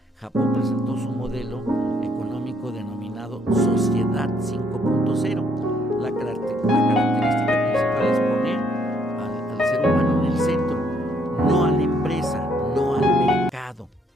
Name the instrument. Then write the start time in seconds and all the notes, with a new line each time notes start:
grand piano
0.35 A#2 G#3 C4 C#4
1.66 A#3 C#4 D#4
3.47 D#2 A#2
3.51 F#3 G#3
3.55 C#4 F4
4.83 A#2 D#3 C4 D#4
5.63 F#4
5.90 G#4
6.16 A#4
6.42 C5
6.63 A#2 G#3
6.69 C4 C#4 G#5
6.74 D#4
6.96 F#5
7.22 F5
7.48 D#5
7.74 C#5
8.00 G#3 A#3 C4 C5
9.60 D#5
9.84 F2 D#3 G#3 B3 C#5
10.39 B4
11.38 E2 D3
11.46 G#3 F#4
12.23 C#5
12.51 B4
12.76 G#4
12.97 D#2 C#3
13.03 F#3 G#5
13.08 F4
13.28 F#5